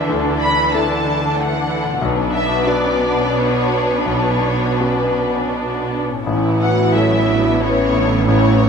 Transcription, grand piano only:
0.00 0.09 D2 soft
0.00 0.12 D4 soft
0.00 0.12 E4 soft
0.00 0.11 A4 soft
0.09 0.73 D2 soft
0.74 1.99 D4 soft
0.74 1.99 E4 soft
0.74 1.99 A4 soft
2.01 2.65 B1 soft
2.66 4.03 D4 soft
2.66 4.03 F#4 soft
2.66 4.03 B4 soft
4.05 4.78 B1 soft
4.79 6.22 C#4 soft
4.79 6.23 F#4 soft
4.79 6.23 B4 soft
6.27 6.93 A1 soft
6.95 8.24 E4 soft
6.95 8.24 A4 soft
6.95 8.25 C#5 soft
8.28 8.69 A1 soft

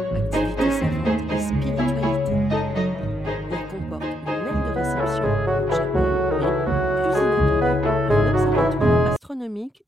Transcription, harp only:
0.00 0.12 A2 medium
0.00 0.12 C#4 soft
0.00 0.12 F#4 soft
0.00 0.12 C#5 soft
0.10 1.55 G#2 medium
0.34 1.28 G#3 soft
0.58 1.04 D#4 soft
0.82 1.55 C5 soft
1.05 1.55 D#4 soft
1.30 1.77 G#3 soft
1.54 2.28 C#3 medium
1.78 2.28 G#3 soft
2.02 2.28 E4 soft
2.02 2.28 C#5 soft
2.27 3.03 F#2 soft
2.50 3.03 A3 soft
2.75 3.51 D#4 soft
2.75 4.53 D#5 soft
3.01 4.53 G#2 soft
3.27 4.26 G#3 soft
3.53 4.01 D#4 soft
3.77 4.54 C5 soft
4.02 4.54 D#4 soft
4.27 5.46 G#3 soft
4.51 5.94 C#3 soft
4.76 5.22 E4 soft
5.00 6.41 C#4 soft
5.23 5.70 E4 soft
5.47 5.97 G#3 soft
5.95 7.37 C#3 medium
6.19 6.65 F#4 soft
6.42 7.84 C#4 soft
6.67 7.13 F#4 soft
6.90 7.40 A3 soft
7.14 7.40 F#4 soft
7.38 8.83 C#3 medium
7.62 8.08 E4 soft
7.86 9.16 C#4 soft
8.09 8.56 E4 medium
8.33 9.16 G#3 soft
8.57 9.16 E4 medium
8.81 9.16 E3 medium
9.05 9.16 C#5 soft

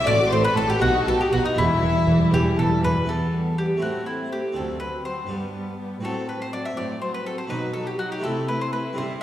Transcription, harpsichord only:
0.04 0.29 A2 medium
0.04 0.78 C4 medium
0.04 0.79 F#4 medium
0.31 0.54 A2 medium
0.56 0.79 A2 medium
0.78 1.04 B2 medium
0.78 1.52 B3 medium
0.78 1.54 D#4 medium
1.06 1.29 B2 medium
1.31 1.54 B2 medium
1.53 1.80 E2 medium
1.53 3.02 B3 medium
1.53 3.03 E4 medium
1.81 2.05 E2 medium
2.07 2.30 E2 medium
2.31 2.55 E2 medium
2.57 2.80 E2 medium
2.82 3.05 E2 medium
3.04 3.71 E2 soft
3.04 3.78 B3 soft
3.04 3.78 E4 soft
3.77 4.44 A2 soft
3.77 4.51 A3 soft
3.77 4.51 C4 soft
3.77 4.53 E4 soft
4.52 5.18 D2 soft
4.52 5.26 C4 soft
4.52 5.27 D4 soft
5.27 5.92 G2 soft
5.27 6.00 B3 soft
5.27 6.01 D4 soft
6.01 6.66 A2 soft
6.01 7.45 C4 soft
6.01 7.45 F#4 soft
6.77 7.39 A2 soft
7.47 8.12 B2 soft
7.47 8.20 B3 soft
7.47 8.20 D#4 soft
8.18 8.92 A3 soft
8.18 8.92 C4 soft
8.18 8.93 E4 soft
8.23 8.85 C3 soft
8.93 9.22 C3 soft
8.93 9.22 C4 soft
8.93 9.22 E4 soft

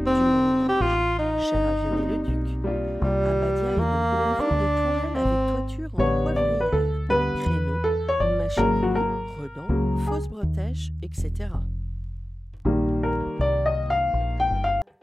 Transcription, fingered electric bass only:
0.00 0.76 F1 medium
0.80 1.38 A1 medium
1.54 2.24 G1 medium
2.28 2.98 B1 medium
3.02 3.72 C2 loud
3.77 4.35 E2 medium
4.38 muted fingered electric bass stroke soft
4.51 5.21 D2 loud
5.25 5.95 G#1 medium
5.98 6.68 A1 loud
6.72 7.31 D2 medium
7.34 muted fingered electric bass stroke soft
7.46 8.17 E2 medium
8.20 8.55 G1 medium
8.57 9.65 G#1 medium
9.69 10.27 C#2 medium
10.30 muted fingered electric bass stroke soft
10.43 11.13 D#2 medium
11.18 11.52 E1 medium
11.54 12.61 F1 medium
12.65 13.23 A#1 loud
13.26 muted fingered electric bass stroke soft
13.39 14.09 C2 medium
14.14 14.48 A#1 medium
14.50 14.82 G1 medium

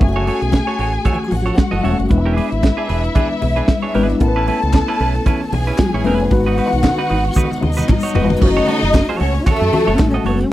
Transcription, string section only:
0.01 1.30 G#4 medium
0.01 1.30 G#5 medium
1.32 2.09 F#4 medium
1.32 2.09 F#5 medium
2.10 4.17 E4 medium
2.10 4.17 E5 medium
4.20 5.50 A4 medium
4.20 5.49 A5 loud
5.52 6.30 G#4 medium
5.52 6.29 G#5 medium
6.32 7.60 F#4 medium
6.32 7.60 F#5 medium
7.63 8.40 D#4 medium
7.63 8.40 D#5 medium
8.42 9.17 D#4 loud
8.42 9.17 D#5 loud
9.20 9.41 C#4 medium
9.20 9.41 C#5 medium
9.46 10.21 A3 loud
9.46 10.21 A4 loud

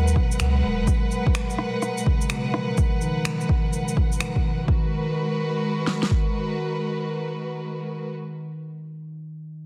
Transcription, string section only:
0.00 4.65 G#3 medium
0.00 4.64 A#4 medium
0.00 4.64 B4 medium
0.00 4.64 F#5 medium
4.69 8.10 G#3 medium
4.69 8.10 F#4 medium
4.69 8.10 A#4 medium
4.69 8.10 B4 medium

